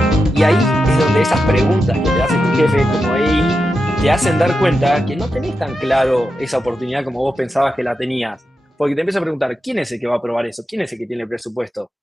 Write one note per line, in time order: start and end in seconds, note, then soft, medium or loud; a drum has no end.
0.00 0.12 G#3 medium
0.00 0.09 G#3 soft
0.00 0.12 C4 medium
0.00 0.12 C4 loud
0.00 0.10 C4 medium
0.00 0.12 D#4 medium
0.00 0.11 G#4 medium
0.00 0.12 A#4 medium
0.00 snare soft
0.00 claves medium
0.10 0.24 G#2 loud
0.10 0.24 D#3 medium
0.10 0.33 D#3 loud
0.10 0.23 G#3 medium
0.10 0.23 C4 medium
0.10 0.23 G4 medium
0.10 kick loud
0.10 closed hi-hat medium
0.10 high conga soft
0.10 shekere medium
0.24 muted clean electric guitar stroke soft
0.24 kick medium
0.24 closed hi-hat soft
0.24 high conga loud
0.36 0.58 G#2 loud
0.36 0.49 D#3 medium
0.36 0.48 G#3 medium
0.36 0.53 D#4 loud
0.36 0.47 G4 loud
0.36 muted clean electric guitar stroke medium
0.36 snare soft
0.36 closed hi-hat medium
0.36 claves medium
0.36 shekere soft
0.48 0.72 A#3 medium
0.48 0.72 C4 medium
0.48 0.72 D#4 medium
0.48 0.65 F4 medium
0.48 0.72 G4 medium
0.48 muted clean electric guitar stroke soft
0.48 snare soft
0.48 closed hi-hat soft
0.59 0.81 C3 medium
0.59 closed hi-hat medium
0.59 high conga soft
0.59 claves medium
0.59 shekere medium
0.63 0.85 D#4 loud
0.72 0.95 C3 medium
0.72 muted clean electric guitar stroke soft
0.72 closed hi-hat soft
0.72 high conga medium
0.83 0.97 D#3 medium
0.83 1.06 D#3 medium
0.83 0.96 C4 medium
0.83 1.79 D#4 loud
0.83 0.96 G4 medium
0.83 kick medium
0.83 open hi-hat medium
0.83 low conga loud
0.83 shekere soft
0.97 1.20 A#3 medium
0.97 1.20 C4 medium
0.97 1.21 D#4 medium
0.97 1.20 G4 medium
0.97 muted clean electric guitar stroke soft
0.97 snare medium
1.07 1.19 G#2 medium
1.07 1.20 G3 medium
1.07 muted clean electric guitar stroke soft
1.07 closed hi-hat medium
1.07 claves medium
1.07 shekere medium
1.21 1.42 F3 medium
1.21 muted clean electric guitar stroke soft
1.32 1.44 D#2 medium
1.32 muted clean electric guitar stroke soft
1.32 snare medium
1.32 closed hi-hat medium
1.32 high conga loud
1.32 low conga medium
1.32 shekere soft
1.44 1.77 G#2 medium
1.44 1.66 D#3 medium
1.44 1.69 A#3 medium
1.44 1.69 C4 medium
1.44 1.70 D#4 medium
1.44 kick medium
1.44 snare soft
1.44 closed hi-hat soft
1.48 1.70 G4 medium
1.56 1.69 D#3 medium
1.56 1.69 G#3 medium
1.56 1.68 C4 medium
1.56 1.68 G4 medium
1.56 kick medium
1.56 closed hi-hat medium
1.56 high conga loud
1.56 claves medium
1.56 shekere loud
1.69 1.80 D#3 medium
1.69 1.80 G#3 medium
1.69 1.80 C4 medium
1.69 1.80 G4 medium
1.69 closed hi-hat soft
1.79 1.93 G2 medium
1.79 2.01 F3 medium
1.79 muted clean electric guitar stroke soft
1.79 closed hi-hat soft
1.79 high conga medium
1.79 low conga medium
1.79 shekere soft
1.93 2.05 G#3 soft
1.93 2.05 A#3 medium
1.93 2.05 C4 medium
1.93 2.06 D#4 medium
1.93 2.06 G4 medium
1.93 2.06 G#4 medium
1.93 closed hi-hat soft
1.93 high conga medium
1.93 claves medium
2.04 2.17 F2 loud
2.04 2.26 D#3 medium
2.04 2.19 D#3 medium
2.04 2.18 G#3 medium
2.04 2.18 C4 medium
2.04 2.18 F4 medium
2.04 2.31 C5 loud
2.04 kick medium
2.04 closed hi-hat medium
2.04 shekere medium
2.19 kick medium
2.19 high conga medium
2.29 2.51 C3 medium
2.29 2.42 D#3 medium
2.29 2.50 F3 medium
2.29 2.42 G#3 loud
2.29 2.42 C4 loud
2.29 2.42 F4 loud
2.29 2.79 A#4 loud
2.29 closed hi-hat medium
2.29 claves medium
2.29 shekere soft
2.40 2.64 G#3 medium
2.40 2.65 C4 medium
2.40 2.65 D#4 medium
2.40 2.65 G4 medium
2.40 muted clean electric guitar stroke soft
2.40 closed hi-hat soft
2.45 snare soft
2.53 2.75 C3 loud
2.53 snare soft
2.53 closed hi-hat medium
2.53 high conga soft
2.53 claves medium
2.53 shekere medium
2.66 2.88 G#2 medium
2.66 muted clean electric guitar stroke soft
2.66 high conga medium
2.77 2.90 D#3 medium
2.77 2.99 F3 medium
2.77 2.89 G#3 medium
2.77 2.89 C4 medium
2.77 2.89 F4 medium
2.77 3.01 G#4 loud
2.77 kick medium
2.77 open hi-hat medium
2.77 low conga loud
2.77 shekere soft
2.88 3.12 G#3 medium
2.88 3.13 C4 medium
2.88 3.13 D#4 medium
2.88 3.13 G4 medium
2.88 muted clean electric guitar stroke soft
2.88 closed hi-hat soft
2.93 snare medium
3.01 3.13 F2 medium
3.01 3.73 F4 loud
3.01 muted clean electric guitar stroke soft
3.01 closed hi-hat medium
3.01 high conga soft
3.01 claves medium
3.01 shekere medium
3.14 3.36 G#3 medium
3.14 muted clean electric guitar stroke soft
3.25 3.37 C2 medium
3.25 muted clean electric guitar stroke soft
3.25 snare medium
3.25 closed hi-hat medium
3.25 high conga loud
3.25 low conga medium
3.25 shekere soft
3.38 3.60 D#3 medium
3.38 3.70 F3 loud
3.38 3.61 G#3 medium
3.38 3.61 C4 medium
3.38 3.62 D#4 medium
3.38 3.62 G#4 medium
3.38 kick medium
3.38 snare soft
3.38 closed hi-hat soft
3.49 3.62 D#3 medium
3.49 3.63 G#3 medium
3.49 3.62 C4 medium
3.49 3.62 F4 medium
3.49 closed hi-hat medium
3.49 high conga loud
3.49 claves medium
3.49 shekere medium
3.63 3.74 D#3 medium
3.63 3.74 G#3 medium
3.63 3.75 C4 medium
3.63 3.74 F4 medium
3.73 3.86 G2 medium
3.73 3.95 F3 medium
3.73 4.21 G#4 medium
3.73 muted clean electric guitar stroke soft
3.73 open hi-hat medium
3.73 low conga medium
3.73 shekere soft
3.87 3.99 G#3 medium
3.87 3.97 G#3 soft
3.87 3.99 C4 medium
3.87 3.97 C4 medium
3.87 3.99 D#4 medium
3.87 3.98 F4 medium
3.87 3.99 G4 medium
3.87 high conga medium
3.87 claves medium
3.97 4.10 G#2 loud
3.97 4.11 D#3 medium
3.97 4.20 D#3 loud
3.97 4.10 G#3 medium
3.97 4.09 C4 medium
3.97 4.09 G4 medium
3.97 kick medium
3.97 closed hi-hat medium
3.97 high conga soft
3.97 shekere medium
4.10 muted clean electric guitar stroke soft
4.10 kick medium
4.10 closed hi-hat soft
4.10 high conga loud
4.21 4.44 G#2 medium
4.21 4.43 C3 medium
4.21 4.35 D#3 medium
4.21 4.34 G#3 medium
4.21 4.34 C4 loud
4.21 4.47 F4 loud
4.21 4.34 G4 loud
4.21 snare soft
4.21 closed hi-hat medium
4.21 claves medium
4.21 shekere soft
4.35 4.58 A#3 medium
4.35 4.58 C4 medium
4.35 4.58 D#4 medium
4.35 4.58 G4 medium
4.35 muted clean electric guitar stroke soft
4.35 snare soft
4.35 closed hi-hat soft
4.46 4.68 C3 loud
4.46 4.71 G#4 loud
4.46 snare soft
4.46 closed hi-hat medium
4.46 high conga soft
4.46 claves medium
4.46 shekere medium
4.59 4.82 C3 medium
4.59 muted clean electric guitar stroke soft
4.59 closed hi-hat soft
4.59 high conga medium
4.70 4.83 D#3 medium
4.70 4.92 D#3 medium
4.70 4.83 G#3 medium
4.70 4.83 C4 medium
4.70 4.82 G4 medium
4.70 kick medium
4.70 open hi-hat medium
4.70 low conga medium
4.70 shekere soft
4.83 5.07 A#3 loud
4.83 5.07 C4 loud
4.83 5.07 D#4 loud
4.83 5.07 F4 loud
4.83 muted clean electric guitar stroke medium
4.83 snare medium
4.94 5.07 G#2 loud
4.94 5.06 G3 medium
4.94 muted clean electric guitar stroke soft
4.94 closed hi-hat medium
4.94 claves medium
4.94 shekere medium
5.08 5.29 F3 medium
5.08 muted clean electric guitar stroke medium
5.19 5.31 D#2 medium
5.19 muted clean electric guitar stroke soft
5.19 snare medium
5.19 closed hi-hat medium
5.19 high conga medium
5.19 low conga medium
5.19 shekere soft
5.31 5.63 G#2 loud
5.31 5.53 D#3 medium
5.31 5.55 A#3 medium
5.31 5.55 C4 medium
5.31 5.55 D#4 medium
5.31 5.55 G4 loud
5.31 kick medium
5.31 closed hi-hat soft
5.43 5.56 D#3 medium
5.43 5.56 G#3 medium
5.43 5.56 C4 medium
5.43 5.55 G4 medium
5.43 kick medium
5.43 snare soft
5.43 closed hi-hat medium
5.43 high conga medium
5.43 claves medium
5.43 shekere loud
5.56 5.65 D#3 medium
5.56 5.65 G#3 medium
5.56 5.65 C4 medium
5.56 5.66 G4 medium
5.56 closed hi-hat soft
5.66 5.79 G2 medium
5.66 5.89 F3 medium
5.66 6.15 D#5 loud
5.66 muted clean electric guitar stroke soft
5.66 closed hi-hat soft
5.66 low conga medium
5.66 shekere soft
5.80 5.90 G#3 soft
5.80 5.92 A#3 medium
5.80 5.91 C4 medium
5.80 5.92 C4 medium
5.80 5.92 D#4 medium
5.80 5.91 G4 medium
5.80 5.92 A#4 medium
5.80 closed hi-hat soft
5.80 high conga medium
5.80 claves medium
5.91 6.03 F2 loud
5.91 6.13 D#3 medium
5.91 6.05 D#3 medium
5.91 6.03 G#3 medium
5.91 6.03 C4 medium
5.91 6.02 G#4 medium
5.91 kick medium
5.91 closed hi-hat medium
5.91 high conga soft
5.91 shekere medium
6.04 muted clean electric guitar stroke soft
6.04 kick medium
6.04 high conga loud
6.14 6.37 C3 medium
6.14 6.28 D#3 loud
6.14 6.37 F3 loud
6.14 6.26 G#3 loud
6.14 6.26 C4 medium
6.14 6.26 G#4 loud
6.14 6.32 C5 loud
6.14 snare soft
6.14 closed hi-hat medium
6.14 claves medium
6.14 shekere soft
6.27 6.51 G#3 medium
6.27 6.51 C4 medium
6.27 6.51 D#4 medium
6.27 6.51 G4 medium
6.27 6.69 A#4 loud
6.27 muted clean electric guitar stroke soft
6.27 snare soft
6.27 closed hi-hat soft
6.39 6.61 C3 medium
6.39 closed hi-hat medium
6.39 high conga soft
6.39 low conga medium
6.39 claves medium
6.39 shekere medium
6.52 6.74 G#2 medium
6.52 muted clean electric guitar stroke soft
6.52 high conga loud
6.63 6.76 D#3 medium
6.63 6.85 F3 medium
6.63 6.75 G#3 medium
6.63 6.75 C4 medium
6.63 6.75 G#4 medium
6.63 kick medium
6.63 snare soft
6.63 open hi-hat medium
6.63 low conga medium
6.63 shekere soft
6.67 6.89 G#4 loud
6.76 7.00 G#3 medium
6.76 6.99 C4 medium
6.76 7.00 D#4 medium
6.76 7.00 G4 medium
6.76 muted clean electric guitar stroke soft
6.76 snare medium
6.76 closed hi-hat soft
6.87 7.00 F2 loud
6.87 muted clean electric guitar stroke soft
6.87 closed hi-hat medium
6.87 claves medium
6.87 shekere medium
7.00 7.22 F3 medium
7.00 muted clean electric guitar stroke soft
7.00 snare soft
7.10 7.25 C2 medium
7.10 muted clean electric guitar stroke soft
7.10 snare medium
7.10 closed hi-hat medium
7.10 high conga loud
7.10 shekere soft
7.23 7.46 D#3 medium
7.23 7.56 F3 medium
7.23 7.47 G#3 medium
7.23 7.47 C4 medium
7.23 7.47 D#4 medium
7.23 7.47 G4 loud
7.23 kick medium
7.23 snare soft
7.23 closed hi-hat soft
7.35 7.48 D#3 medium
7.35 7.47 C4 medium
7.35 7.47 G#4 medium
7.35 muted clean electric guitar stroke medium
7.35 closed hi-hat medium
7.35 high conga medium
7.35 claves medium
7.35 shekere loud
7.48 7.58 D#3 medium
7.48 7.59 G#3 medium
7.48 7.59 C4 medium
7.48 7.59 G#4 medium
7.59 7.73 D#2 medium
7.59 7.82 F3 medium
7.59 8.11 D#5 loud
7.59 muted clean electric guitar stroke soft
7.59 open hi-hat medium
7.59 low conga medium
7.59 shekere soft
7.71 7.84 G#3 medium
7.71 7.82 G#3 medium
7.71 7.84 C4 medium
7.71 7.83 C4 soft
7.71 7.84 D#4 medium
7.71 7.84 F4 medium
7.71 7.84 G#4 medium
7.71 claves medium
7.83 7.96 G#2 loud
7.83 7.97 D#3 medium
7.83 8.06 D#3 medium
7.83 7.96 G#3 medium
7.83 7.96 C4 medium
7.83 7.95 G4 medium
7.83 kick loud
7.83 closed hi-hat medium
7.83 shekere medium
7.96 kick medium
7.96 snare soft
7.96 closed hi-hat soft
7.96 high conga loud
8.07 8.30 G#2 loud
8.07 8.29 C3 medium
8.07 8.22 D#3 medium
8.07 8.21 G#3 medium
8.07 8.21 C4 loud
8.07 8.20 G4 loud
8.07 8.23 C5 loud
8.07 snare soft
8.07 closed hi-hat medium
8.07 claves medium
8.07 shekere soft
8.20 8.44 A#3 medium
8.20 8.44 C4 medium
8.20 8.44 D#4 medium
8.20 8.45 G4 medium
8.20 8.59 A#4 loud
8.20 muted clean electric guitar stroke soft
8.20 closed hi-hat soft
8.32 8.54 C3 loud
8.32 snare soft
8.32 closed hi-hat medium
8.32 high conga soft
8.32 low conga medium
8.32 claves medium
8.32 shekere medium
8.45 8.67 C3 medium
8.45 muted clean electric guitar stroke soft
8.45 closed hi-hat soft
8.45 high conga medium
8.57 8.78 D#3 medium
8.57 8.70 D#3 medium
8.57 8.69 G#3 medium
8.57 8.69 C4 medium
8.57 8.68 G4 medium
8.57 8.81 G#4 loud
8.57 kick medium
8.57 snare soft
8.57 open hi-hat medium
8.57 low conga medium
8.57 shekere soft
8.70 8.93 A#3 medium
8.70 8.93 C4 medium
8.70 8.93 D#4 medium
8.70 8.93 G4 medium
8.70 muted clean electric guitar stroke medium
8.70 snare medium
8.81 8.93 G#2 medium
8.81 8.92 G3 medium
8.81 muted clean electric guitar stroke soft
8.81 closed hi-hat medium
8.81 high conga soft
8.81 claves medium
8.81 shekere medium
8.93 9.15 F3 medium
8.93 muted clean electric guitar stroke soft
9.05 9.17 D#2 medium
9.05 muted clean electric guitar stroke soft
9.05 snare medium
9.05 closed hi-hat medium
9.05 high conga loud
9.05 shekere soft
9.17 9.49 G#2 loud
9.17 9.39 D#3 medium
9.17 9.41 A#3 medium
9.17 9.41 C4 medium
9.17 9.41 D#4 medium
9.17 9.42 G#4 medium
9.17 kick medium
9.17 closed hi-hat soft
9.29 9.42 D#3 medium
9.29 9.42 G#3 medium
9.29 9.42 C4 medium
9.29 9.42 G4 medium
9.29 9.53 G5 medium
9.29 kick medium
9.29 closed hi-hat medium
9.29 high conga medium
9.29 claves medium
9.29 shekere medium
9.42 9.52 D#3 medium
9.42 9.53 G#3 medium
9.42 9.53 C4 medium
9.42 9.53 G4 medium
9.42 closed hi-hat soft
9.53 9.66 G2 medium
9.53 9.75 F3 medium
9.53 9.78 D#5 medium
9.53 snare soft
9.53 closed hi-hat medium
9.53 low conga medium
9.53 shekere soft
9.66 9.78 G#3 medium
9.66 9.79 A#3 medium
9.66 9.78 C4 medium
9.66 9.79 C4 medium
9.66 9.79 D#4 medium
9.66 9.78 G4 medium
9.66 9.79 G4 loud
9.66 closed hi-hat soft
9.66 claves medium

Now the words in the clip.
Y ahí es donde esas preguntas que te hace tu jefe como EI te hacen dar cuenta que no tenés tan claro esa oportunidad como vos pensabas que la tenías. Porque te empieza a preguntar, ¿quién es el que va a aprobar eso? ¿Quién es el que tiene el presupuesto?